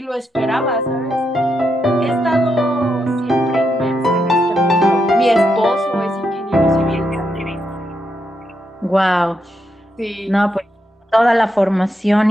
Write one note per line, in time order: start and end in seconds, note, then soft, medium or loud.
0.35 0.60 C3 soft
0.35 1.80 E4 soft
0.35 1.80 G4 soft
0.35 0.60 E5 medium
0.60 0.85 C4 soft
0.60 1.10 C5 medium
0.86 1.10 C3 soft
1.11 1.35 C4 soft
1.11 1.35 G5 medium
1.35 1.59 C3 soft
1.35 1.59 F5 medium
1.59 1.83 C4 soft
1.59 1.74 E5 medium
1.84 2.08 B2 soft
1.84 3.26 F4 soft
1.84 3.26 G4 soft
1.84 1.99 D5 medium
2.08 2.32 B3 soft
2.08 2.23 F5 medium
2.32 2.56 B2 soft
2.32 2.57 E5 medium
2.57 2.81 B3 soft
2.57 3.01 D5 medium
2.81 3.05 B2 soft
3.06 3.29 B3 soft
3.30 3.54 C3 medium
3.30 4.00 E4 soft
3.30 4.00 G4 soft
3.30 3.54 G5 medium
3.54 3.79 C4 soft
3.54 4.04 E5 medium
3.80 4.04 C3 medium
4.05 4.30 F3 medium
4.05 4.29 F4 soft
4.05 4.78 A4 soft
4.05 4.27 B5 medium
4.30 4.55 F4 medium
4.30 4.45 A5 medium
4.56 4.82 F3 medium
4.56 4.69 G5 medium
4.70 4.83 A5 medium
4.81 5.08 G3 medium
4.81 6.50 F4 soft
4.81 5.07 G4 soft
4.81 5.06 G5 medium
5.09 5.35 G4 medium
5.09 5.33 F5 medium
5.36 5.64 G3 medium
5.36 5.62 E5 medium
5.64 5.93 G4 medium
5.64 6.18 D5 medium
5.93 6.23 G3 medium
6.23 6.53 G4 soft
6.52 11.16 C2 medium
6.52 11.16 G2 soft
6.52 11.16 E3 soft
6.52 11.16 G3 soft
6.52 11.16 C4 soft
6.52 11.17 E4 soft
6.52 11.17 E5 medium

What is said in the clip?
lo esperaba, ¿sabes? He estado siempre inmersa en este mundo. Mi esposo es ingeniero civil también. Wow. Sí. No, pues toda la formación.